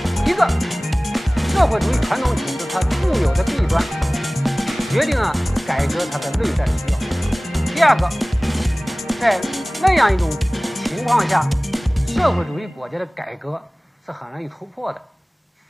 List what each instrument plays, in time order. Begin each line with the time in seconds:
Already playing: string section D#3 G#3 C4 F4 A#4
0.04 picked electric bass F2, snare, closed hi-hat
0.16 picked electric bass F1, tonewheel organ G#3, soft synth lead G#5, closed hi-hat, shaker
0.26 tonewheel organ F4, snare, clap, closed hi-hat, shaker
0.38 tonewheel organ F3, shaker
0.49 picked electric bass D#2, closed hi-hat
0.61 snare, shaker
0.71 tonewheel organ F3, closed hi-hat, shaker
0.83 tonewheel organ D#3, shaker
0.93 soft synth lead G#5, kick, closed hi-hat
1.04 tonewheel organ G#3, closed hi-hat, shaker
1.15 tonewheel organ F4, snare, clap, closed hi-hat, shaker
1.26 kick, shaker
1.37 picked electric bass D#2, tonewheel organ D#3, snare, closed hi-hat
1.43 snare, closed hi-hat
1.49 tonewheel organ C4, snare, closed hi-hat, shaker
1.54 snare, closed hi-hat
1.59 picked electric bass D#2, tonewheel organ D#3, string section G3 A#3 G4, kick, closed hi-hat, shaker
1.71 tonewheel organ D#3, shaker
1.81 picked electric bass D#2, snare, closed hi-hat
1.93 picked electric bass A#1, shaker
2.03 snare, clap, closed hi-hat, shaker
2.15 snare, shaker
2.25 picked electric bass C#2, closed hi-hat
2.37 tonewheel organ C#4, snare, shaker
2.47 tonewheel organ C#4, closed hi-hat, shaker
2.59 closed hi-hat, shaker
2.70 closed hi-hat
2.81 picked electric bass D#2, kick, shaker
2.91 picked electric bass C#2, snare, clap, closed hi-hat, shaker
3.03 soft synth lead C5, kick, shaker
3.13 picked electric bass C#2, snare, closed hi-hat
3.25 soft synth lead F5, kick, shaker
3.35 tonewheel organ D#3, soft synth lead F5, kick, closed hi-hat, shaker
3.47 tonewheel organ G3, snare, closed hi-hat, shaker
3.58 picked electric bass D#2, kick
3.69 picked electric bass A#1, tonewheel organ G3, kick, closed hi-hat, shaker
3.79 tonewheel organ D#4, snare, clap, closed hi-hat, shaker
3.91 tonewheel organ D#3, soft synth lead G5, shaker
4.01 picked electric bass C#2, closed hi-hat
4.13 soft synth lead F5, snare, shaker
4.23 tonewheel organ D#3, soft synth lead F5, closed hi-hat, shaker
4.35 tonewheel organ C#3, shaker
4.45 soft synth lead G5, snare, closed hi-hat
4.58 tonewheel organ G3, soft synth lead G5, snare, closed hi-hat, shaker
4.68 tonewheel organ D#4, snare, clap, closed hi-hat, shaker
4.79 snare, closed hi-hat, shaker
4.90 tonewheel organ C#3, closed hi-hat
5.02 tonewheel organ A#3, closed hi-hat, shaker
5.12 picked electric bass F2, string section D#3 G#3 C4 F4 C5, tonewheel organ F3, kick, closed hi-hat, shaker
5.24 tonewheel organ F3, shaker
5.34 picked electric bass F2, snare, closed hi-hat
5.46 picked electric bass F1, shaker
5.56 snare, closed hi-hat, shaker
5.68 snare, shaker
5.78 picked electric bass D#2, closed hi-hat
5.89 tonewheel organ D#4, snare, shaker
5.99 tonewheel organ D#4, closed hi-hat, shaker
6.12 closed hi-hat, shaker
6.22 closed hi-hat
6.34 picked electric bass F2, kick, shaker
6.44 picked electric bass D#2, snare, closed hi-hat, shaker
6.56 kick, shaker
6.66 picked electric bass D#2, kick, closed hi-hat
6.78 shaker
6.88 tonewheel organ F3, string section G4, kick, closed hi-hat, shaker
7.00 tonewheel organ G#3, snare, shaker
7.11 picked electric bass F2, snare, closed hi-hat
7.22 picked electric bass F1, tonewheel organ G#3, closed hi-hat, shaker
7.32 tonewheel organ F4, snare, closed hi-hat, shaker
7.44 tonewheel organ F3, shaker
7.54 picked electric bass D#2, closed hi-hat
7.66 snare, shaker
7.77 tonewheel organ F3, closed hi-hat, shaker
7.89 tonewheel organ D#3, shaker
7.99 kick, closed hi-hat
8.11 tonewheel organ G#3, closed hi-hat, shaker
8.21 tonewheel organ F4, snare, closed hi-hat, shaker
8.32 kick, shaker
8.42 picked electric bass D#2, tonewheel organ D#3, snare, closed hi-hat
8.48 snare, closed hi-hat
8.54 tonewheel organ C4, snare, closed hi-hat, shaker
8.60 snare, closed hi-hat
8.65 tonewheel organ D#3, string section G3 A#3 A#4, kick, closed hi-hat, shaker
8.77 tonewheel organ D#3, shaker
8.87 snare, closed hi-hat
8.99 shaker
9.09 snare, closed hi-hat, shaker
9.21 snare, shaker
9.31 closed hi-hat
9.43 tonewheel organ C#4, snare, shaker
9.53 tonewheel organ C#4, closed hi-hat, shaker
9.65 closed hi-hat, shaker
9.75 closed hi-hat
9.87 kick, shaker
9.97 snare, closed hi-hat, shaker
10.09 kick, shaker
10.19 kick, closed hi-hat
10.31 shaker
10.41 tonewheel organ D#3, kick, closed hi-hat, shaker
10.53 tonewheel organ G3, snare, shaker
10.63 snare, closed hi-hat
10.75 tonewheel organ G3, closed hi-hat, shaker
10.85 tonewheel organ D#4, snare, closed hi-hat, shaker
10.97 tonewheel organ D#3, shaker
11.08 closed hi-hat
11.19 snare, shaker
11.29 tonewheel organ D#3, closed hi-hat, shaker
11.41 tonewheel organ C#3, shaker
11.51 kick, closed hi-hat
11.63 tonewheel organ G3, closed hi-hat, shaker
11.73 tonewheel organ D#4, snare, closed hi-hat, shaker
11.86 kick, shaker
11.96 tonewheel organ C#3, kick, closed hi-hat
12.08 tonewheel organ A#3, closed hi-hat, shaker
12.18 picked electric bass F2, string section D#3 G#3 C4 F4 C5, tonewheel organ F3, snare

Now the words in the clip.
一个，社会主义传统体制它固有的弊端，决定了改革它的内在的需要；第二个，在那样一种情况下。社会主义国家的改革是很容易突破的。